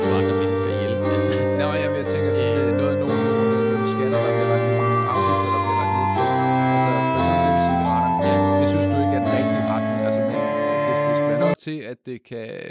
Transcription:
0.02 harpsichord G2 A#3 D4 G4, cello G2, violin G4, flute A#4
0.71 flute C5
1.03 harpsichord G2 D#4 G4, cello G2, violin D#4
1.56 flute D5
1.73 flute C5
2.05 cello G2, harpsichord G2, violin D4, flute A#4
2.73 flute C5
3.06 cello A2, harpsichord A2 A#3 D4 G4, violin G4, flute A#4
3.76 flute G4
4.11 cello A#2, harpsichord A#2 A#3 D4 F4, flute D5
4.80 flute D6
5.13 cello G2, harpsichord G2 A#3 D4 G4, violin F4, flute C6
5.65 flute A#5
5.81 flute A5
6.15 cello C3, harpsichord C3 A#3 E4 G4, violin E4, flute G5
7.17 cello F2, harpsichord F2 A3 C4 A4, flute F5
7.69 flute G5
7.85 flute A5
8.19 cello G2, harpsichord G2 D4 G4 A#4, violin D4, flute D5
8.89 flute F5
9.25 cello A2, harpsichord A2 C#4 E4 A4, violin C#4, flute E5
9.97 flute C#5
10.33 cello D3, harpsichord D3, violin F4, flute D5
11.40 harpsichord F3 D4 F4 A4, cello F3, violin A4

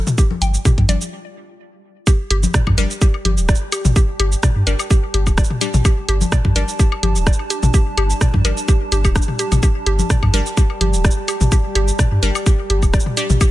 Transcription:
Already playing: synth texture G3 F4, ambient pad G4 D5 A5
0.07 mid tom, shaker
0.18 synth arpeggio sound G4, kick, shaker
0.31 high conga
0.42 sub bass G1, synth arpeggio sound G5, closed hi-hat, shaker
0.54 shaker
0.65 synth arpeggio sound G4, kick, mid tom, shaker
0.78 sub bass G2, kick, closed hi-hat, high conga
0.89 sub bass G1, synth stab G3 D4 D5, synth arpeggio sound D5, closed hi-hat, high conga, shaker
1.01 shaker
2.07 synth texture G3 G4, synth arpeggio sound G4, ambient pad G4, kick, high woodblock, shaker
2.31 sub bass G1, synth arpeggio sound G4, closed hi-hat
2.43 high conga, shaker
2.54 synth arpeggio sound D5, kick, cross-stick, mid tom, shaker
2.67 sub bass G2, ambient pad D5, kick, high conga, high woodblock
2.78 sub bass G1, synth stab G3 D4 D5, synth arpeggio sound A#4, closed hi-hat, shaker
2.90 shaker
3.01 synth arpeggio sound G4, kick, shaker
3.14 high woodblock
3.25 sub bass G1, synth arpeggio sound G4, closed hi-hat, high conga
3.29 ambient pad A5
3.38 sub bass D1, shaker
3.49 synth arpeggio sound D5, kick, cross-stick, shaker
3.55 shaker
3.72 synth arpeggio sound G4, closed hi-hat, high woodblock, shaker
3.85 sub bass A1, mid tom, shaker
3.96 synth arpeggio sound G4, kick, shaker
4.20 sub bass G1, synth arpeggio sound G4, closed hi-hat, high woodblock
4.32 shaker
4.43 synth arpeggio sound D5, kick, cross-stick, mid tom, shaker
4.56 sub bass G2
4.67 sub bass G1, synth stab G3 D4 D5, synth arpeggio sound A#4, closed hi-hat, shaker
4.79 high woodblock, shaker
4.90 synth arpeggio sound G4, kick, shaker
5.14 sub bass G1, synth arpeggio sound G4, closed hi-hat
5.27 sub bass D1, kick, high woodblock, shaker
5.38 synth arpeggio sound D5, kick, cross-stick, shaker
5.44 shaker
5.50 mid tom
5.61 synth stab G3 D4 D5, synth arpeggio sound G4, closed hi-hat, shaker
5.74 sub bass A1, mid tom, shaker
5.85 synth texture D4, synth arpeggio sound G4, kick, high woodblock, shaker
6.09 sub bass G1, synth arpeggio sound G4, closed hi-hat
6.21 high conga, shaker
6.32 synth arpeggio sound D5, kick, cross-stick, mid tom, high woodblock, shaker
6.45 sub bass G2, kick, high conga
6.56 sub bass G1, synth stab G3 D4 D5, synth arpeggio sound A#4, closed hi-hat, shaker
6.68 shaker
6.79 synth arpeggio sound G4, kick, shaker
6.92 high woodblock
7.03 sub bass G1, synth arpeggio sound G4, closed hi-hat, high conga
7.16 sub bass D1, shaker
7.27 synth arpeggio sound D5, kick, cross-stick, shaker
7.33 shaker
7.39 high woodblock
7.50 synth arpeggio sound G4, closed hi-hat, shaker
7.63 sub bass A1, mid tom, shaker
7.74 synth arpeggio sound G4, kick, shaker
7.97 sub bass G1, synth arpeggio sound G4, closed hi-hat, high woodblock
8.10 shaker
8.21 synth arpeggio sound D5, kick, cross-stick, mid tom, shaker
8.34 sub bass G2, kick, high conga
8.45 sub bass G1, synth stab G3 D4 D5, synth arpeggio sound A#4, closed hi-hat, high woodblock, shaker
8.57 shaker
8.68 synth arpeggio sound G4, kick, shaker
8.92 sub bass G1, synth arpeggio sound G4, closed hi-hat, shaker
9.05 sub bass D1, synth arpeggio sound G4, kick, high woodblock, shaker
9.16 synth arpeggio sound D4, kick, cross-stick, shaker
9.22 shaker
9.28 mid tom
9.39 synth arpeggio sound G4, closed hi-hat, shaker
9.52 sub bass A1, closed hi-hat, mid tom, high woodblock, shaker
9.63 synth arpeggio sound G4, synth texture G4, kick, high woodblock, shaker
9.86 sub bass G1, synth arpeggio sound G4, closed hi-hat
9.99 high conga, shaker
10.10 synth arpeggio sound D5, kick, cross-stick, mid tom, shaker
10.23 sub bass G2, kick, high conga, high woodblock
10.34 sub bass G1, synth stab G3 D4 D5, synth arpeggio sound A#4, closed hi-hat, shaker
10.46 shaker
10.57 synth arpeggio sound G4, kick, shaker
10.70 high woodblock
10.81 sub bass G1, synth arpeggio sound G4, closed hi-hat, high conga
10.94 sub bass D1, shaker
11.05 synth arpeggio sound D5, kick, cross-stick, shaker
11.11 shaker
11.28 synth arpeggio sound G4, closed hi-hat, high woodblock, shaker
11.41 sub bass A1, mid tom, shaker
11.52 synth arpeggio sound G4, kick, shaker
11.75 sub bass G1, synth arpeggio sound G4, closed hi-hat, high woodblock
11.88 shaker
11.99 synth arpeggio sound D5, kick, cross-stick, mid tom, shaker
12.12 sub bass G2
12.23 sub bass G1, synth stab G3 D4 D5, synth arpeggio sound A#4, closed hi-hat, shaker
12.35 high woodblock, shaker
12.46 synth arpeggio sound G4, kick, shaker
12.70 sub bass G1, synth arpeggio sound G4, closed hi-hat
12.83 sub bass D1, kick, high woodblock, shaker
12.93 synth arpeggio sound D5, kick, cross-stick, shaker
13.00 shaker
13.06 mid tom
13.17 synth stab G3 D4 D5, synth arpeggio sound G4, closed hi-hat, shaker
13.30 sub bass A1, mid tom, shaker
13.41 synth texture A#3, synth arpeggio sound G4, kick, high woodblock, shaker

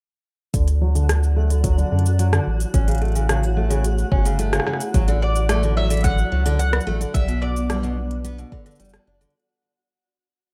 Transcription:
0.53 sub bass D2, steel-string acoustic guitar D3, ambient pad F#3 E4 D5, synth texture F#4 F#5, kick, closed hi-hat, shaker
0.68 closed hi-hat, shaker
0.81 steel-string acoustic guitar F#3
0.95 steel-string acoustic guitar D3, closed hi-hat, shaker
1.09 cross-stick, closed hi-hat, shaker
1.23 shaker
1.36 steel-string acoustic guitar A3
1.50 steel-string acoustic guitar D3, closed hi-hat, shaker
1.64 steel-string acoustic guitar F#3, kick, closed hi-hat, shaker
1.78 steel-string acoustic guitar D3, shaker
1.91 sub bass F#2, steel-string acoustic guitar D3
1.99 closed hi-hat
2.06 shaker
2.19 steel-string acoustic guitar F#3, closed hi-hat, shaker
2.33 steel-string acoustic guitar D3, cross-stick, closed hi-hat, shaker
2.47 sub bass A1
2.60 closed hi-hat, shaker
2.74 sub bass A1, ambient pad A3 C#5, steel-string acoustic guitar C#4, kick, closed hi-hat, shaker
2.88 steel-string acoustic guitar C#3, closed hi-hat, shaker
2.91 closed hi-hat
2.95 closed hi-hat
2.98 steel-string acoustic guitar A3, closed hi-hat
3.02 closed hi-hat
3.08 closed hi-hat
3.12 steel-string acoustic guitar C#3, closed hi-hat
3.15 closed hi-hat, shaker
3.29 steel-string acoustic guitar C#3, cross-stick, closed hi-hat, shaker
3.43 shaker
3.57 steel-string acoustic guitar A3
3.70 steel-string acoustic guitar C#3, closed hi-hat, shaker
3.84 closed hi-hat, shaker
3.98 shaker
4.12 sub bass G1, steel-string acoustic guitar C#4, kick
4.25 steel-string acoustic guitar C#3, closed hi-hat, shaker
4.39 steel-string acoustic guitar A3, closed hi-hat, shaker
4.53 steel-string acoustic guitar C#3, cross-stick, closed hi-hat, shaker
4.60 cross-stick
4.67 steel-string acoustic guitar C#3, cross-stick
4.73 cross-stick
4.80 closed hi-hat, shaker
4.94 sub bass A1, steel-string acoustic guitar F#3, ambient pad F#3 D5, kick, closed hi-hat, shaker
5.08 steel-string acoustic guitar D3, closed hi-hat, shaker
5.22 mandolin D5
5.36 closed hi-hat, shaker
5.49 steel-string acoustic guitar A3, cross-stick, closed hi-hat, shaker
5.63 steel-string acoustic guitar D3, shaker
5.77 steel-string acoustic guitar F#3, mandolin E5
5.90 steel-string acoustic guitar D3, closed hi-hat, shaker
5.94 closed hi-hat
5.97 closed hi-hat
6.01 closed hi-hat
6.04 steel-string acoustic guitar D3, mandolin F#5, kick, closed hi-hat, shaker
6.18 shaker
6.32 sub bass C#2, steel-string acoustic guitar F#3
6.46 steel-string acoustic guitar D3, closed hi-hat, shaker
6.59 mandolin F#5, closed hi-hat, shaker
6.73 cross-stick, closed hi-hat
6.81 shaker
6.87 sub bass A1, steel-string acoustic guitar A3
7.01 steel-string acoustic guitar D3, closed hi-hat, shaker
7.14 sub bass B1, steel-string acoustic guitar G3, ambient pad G3 D4 B4, mandolin E5, kick, closed hi-hat, shaker
7.28 steel-string acoustic guitar B2, closed hi-hat, shaker
7.42 steel-string acoustic guitar B2, mandolin D5
7.56 closed hi-hat, shaker
7.70 steel-string acoustic guitar G3, cross-stick, closed hi-hat, shaker
7.83 steel-string acoustic guitar B2, shaker
8.11 closed hi-hat
8.25 steel-string acoustic guitar B3, closed hi-hat, shaker
8.38 steel-string acoustic guitar B2, shaker
8.52 steel-string acoustic guitar D3, kick
8.66 steel-string acoustic guitar D3, closed hi-hat, shaker
8.71 shaker
8.75 steel-string acoustic guitar G3, shaker
8.80 sub bass F#1, closed hi-hat, shaker
8.85 shaker
8.89 shaker
8.93 steel-string acoustic guitar G3, cross-stick, closed hi-hat
9.07 sub bass F#1, steel-string acoustic guitar D4
9.21 steel-string acoustic guitar D3, closed hi-hat, shaker
9.30 closed hi-hat
9.40 closed hi-hat

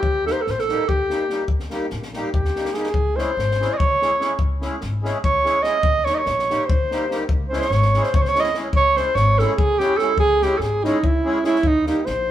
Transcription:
Already playing: alto saxophone G4
0.03 upright bass D#2, kick
0.25 accordion G3 A#3 D#4 G4, alto saxophone A4, snare
0.32 alto saxophone C5
0.41 alto saxophone A4
0.47 upright bass A#1, alto saxophone C5, snare
0.59 alto saxophone A4, snare
0.68 accordion G3 A#3 D#4 G4, snare
0.89 upright bass D#2, alto saxophone G4, kick
1.09 accordion G3 A#3 D#4 G4, snare
1.29 accordion G3 A#3 D#4 G4, snare
1.48 upright bass D#2, kick
1.59 snare
1.70 accordion G3 A#3 D#4 G4, snare
1.90 upright bass A#1, snare
2.02 snare
2.13 accordion G3 A#3 D#4 G4, snare
2.33 upright bass D#2, alto saxophone G4, kick
2.45 snare
2.56 accordion G3 A#3 D#4 G4, snare
2.65 snare
2.73 accordion G3 A#3 D#4 G4, alto saxophone G#4, snare
2.83 snare
2.94 upright bass C#2, kick
3.15 accordion G#3 C#4 E4 G#4, alto saxophone C5, snare
3.37 upright bass G#1, snare
3.51 snare
3.59 accordion G#3 C#4 E4 G#4, snare
3.73 alto saxophone D#5
3.78 upright bass C#2, alto saxophone C#5, kick
4.01 accordion G#3 C#4 E4 G#4, snare
4.19 accordion G#3 C#4 E4 G#4, snare
4.39 upright bass C#2, kick
4.60 accordion G#3 C#4 E4 G#4, snare
4.81 upright bass G#1, snare
5.02 accordion G#3 C#4 E4 G#4, snare
5.24 upright bass C#2, alto saxophone C#5, kick
5.44 accordion G#3 C#4 E4 G#4, snare
5.63 accordion G#3 C#4 E4 G#4, alto saxophone D#5, snare
5.83 upright bass D#2, kick
6.05 accordion G3 A#3 D#4 G4, alto saxophone C#5, snare
6.14 alto saxophone C#5 D#5
6.26 upright bass A#1, snare
6.39 snare
6.48 accordion G3 A#3 D#4 G4, snare
6.66 upright bass D#2, alto saxophone C5, kick
6.91 accordion G3 A#3 D#4 G4, snare
7.09 accordion G3 A#3 D#4 G4, snare
7.29 upright bass C#2, kick
7.49 accordion G#3 C#4 E4, alto saxophone C5
7.53 accordion G#4, snare
7.60 alto saxophone C#5, snare
7.70 upright bass G#1, snare
7.82 snare
7.94 accordion G#3 C#4 E4 G#4, snare
8.03 alto saxophone C5, snare
8.14 upright bass C#2, alto saxophone C#5, kick
8.22 alto saxophone C5, snare
8.28 alto saxophone C#5
8.35 accordion G#3 C#4 E4 G#4, snare
8.40 alto saxophone D#5, snare
8.54 accordion G#3 C#4 E4 G#4, snare
8.73 upright bass C#2, alto saxophone C#5, kick
8.95 accordion G#3 C#4 E4 G#4, alto saxophone C5, snare
9.15 upright bass G#1, alto saxophone C#5, snare
9.38 accordion G#3 C#4 E4 G#4, alto saxophone A4, snare
9.53 alto saxophone G#4 A4
9.58 upright bass C#2, kick
9.79 accordion G#3 C#4 E4 G#4, alto saxophone G4, snare
9.97 accordion G#3 C#4 E4 G#4, alto saxophone A4, snare
10.17 upright bass C#2, alto saxophone G#4, kick
10.41 accordion G#3 C#4 E4 G#4, alto saxophone G4, snare
10.58 upright bass G#1, alto saxophone A4, snare
10.62 alto saxophone G#4
10.83 accordion G#3 C#4 E4 G#4, alto saxophone D#4, snare
11.03 upright bass C#2, alto saxophone E4, kick
11.24 accordion G#3 C#4 E4 G#4
11.43 accordion G#3 C#4 E4 G#4, alto saxophone E4, snare
11.56 snare
11.63 upright bass D#2, alto saxophone D#4, kick
11.85 accordion G3 A#3 D#4 G4, alto saxophone D#4, snare
12.06 upright bass A#1, alto saxophone C5, snare

